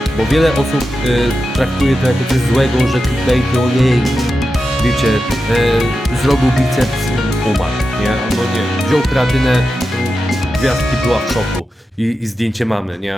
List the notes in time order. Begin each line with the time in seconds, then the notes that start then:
Already playing: F4 G#4
0.06 C#2 C#3 F3 G#3 C#4, kick, ride
0.19 A#4
0.30 F3 G#3 C#4 F4 C#5, kick, ride
0.56 C#3 F3 G#3 D#5, ride
0.60 C#4
0.80 G#1 G#3 C#4 D#4 C#5, snare, ride
0.84 C#3 F3
0.94 G#4
1.05 C#3 F3 G#3 F4, ride
1.10 C#4
1.18 A#4
1.29 G#4, ride
1.44 G#5
1.54 F#2 C#3 F#3 A#3 C#4 F4 A#4 D#5, kick, ride
1.80 F#3 A#3 C#4 A#4 C#5, kick, ride
1.93 D#5
2.04 C#3 F#3 A#3 C#4 C#5, ride
2.29 C#2 F#2 C#3 F#3 A#3 C#4 F4 A#4, snare, ride
2.54 C#3 F#3 A#3 C#4 G#4 A#4, ride
2.80 C#5, ride
2.93 G#4
3.04 F#2 C#3 F#3 A#3 C#4, kick, ride
3.18 A#4
3.29 F#3 A#3 C#4 A#4 C#5, kick, ride
3.54 C#3 F#3 A#3 C#4 D#5, ride
3.79 C#2 F#2 C#3 F#3 A#3 C#4 F4 C#5, high tom
3.92 G#4
4.05 C#3 F#3 A#3 C#4 G#4, snare
4.17 A#4, snare
4.29 G#4 C#5, floor tom
4.42 G#5, floor tom
4.54 C#2 C#3 F3 G#3 C#4 C#5 D#5, kick, crash
4.79 G#3 C#4 C#5, kick, ride
4.83 F3
4.94 D#5
5.04 C#3 F3 G#3 C#4 C#5, ride
5.29 G#1 C#3 F3 G#3 C#4 A#4, snare, ride
5.55 C#3 F3 G#3 C#4 G#4, ride
5.80 F#4 C#5, ride
5.94 G#4
6.05 C#2 C#3 F3 G#3 C#4 F4, kick, ride
6.18 A#4
6.30 F3 G#3 C#4 C#5, kick, ride
6.56 C#3 F3 G#3 C#4 D#5, ride
6.79 G#1 C#3 F3 G#3 C#4 C#5, snare, ride
6.93 G#4
7.05 C#3 F3 G#3 C#4, ride
7.18 A#4
7.31 G#4, ride
7.42 G#5
7.54 B1 B2 F#3 B3 D#4 F#4 D#5, kick, ride
7.79 F#3 B3 D#4 C#5, kick, ride
7.93 D#5
8.05 B2 F#3 B3 D#4 C#5, ride
8.29 F#2 B2 F#3 B3 D#4 F#4 B4, snare, ride
8.54 B2 F#3 B3 D#4 A#4, ride
8.79 A#4 D#5, ride
8.92 A#4
9.04 B1 B2 F#3 B3 D#4 B4, kick, ride
9.17 B4
9.29 F#3 B3 D#4 C#5, kick, ride
9.54 B2 F#3 B3 D#4 D#5, ride
9.80 F#2 B2 F#3 B3 D#4 B4, snare, ride
9.92 G#4
10.05 B2 F#3 B3 D#4, ride
10.17 A#4
10.29 G#4, snare
10.42 G#5, floor tom
10.54 C#2 C#3 F3 G#3 C#4 D#5, kick, crash
10.78 G#3 C#4 C#5, kick, ride
10.83 F3
10.92 D#5
11.03 C#3 C#5, ride
11.07 F3 G#3 C#4
11.29 G#1 F3 G#3 C#4 A#4 B4, snare, ride
11.34 C#3
11.54 C#3 G#4 A#4, ride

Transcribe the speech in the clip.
Bo wiele osób y, traktuje to jako coś złego, że clickbaity, ojej, mm, wiecie, y, zrobił biceps, y, umarł, nie? Albo nie wziął kreatynę, y, gwiazdki była w szoku i, i, zdjęcie mamy, nie?